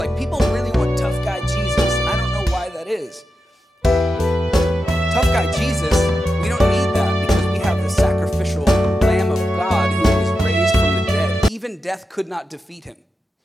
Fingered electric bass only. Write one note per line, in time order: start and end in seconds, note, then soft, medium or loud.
0.06 0.34 E1 medium
0.40 0.68 F#1 medium
0.74 1.31 B1 medium
1.43 1.71 B1 medium
1.78 2.06 B1 medium
2.12 2.41 B1 medium
3.85 4.13 E2 loud
4.19 4.47 E2 medium
4.53 4.82 E2 medium
4.88 5.16 E2 medium
5.23 5.51 E2 loud
5.57 5.85 D2 medium
5.91 6.19 E2 medium
6.25 6.54 E2 medium
6.60 6.88 F#2 loud
6.94 7.23 F#2 loud
7.29 7.57 F#2 medium
7.63 7.92 F#2 medium
7.98 8.27 F#2 medium
8.33 8.61 E2 medium
8.67 8.95 F#2 medium
9.01 9.58 F#2 medium
9.70 9.99 F#2 medium
10.05 10.33 F#2 medium
10.40 10.68 F#2 medium
10.74 11.02 F#2 medium
11.08 11.37 F#2 medium
11.43 11.48 F#2 loud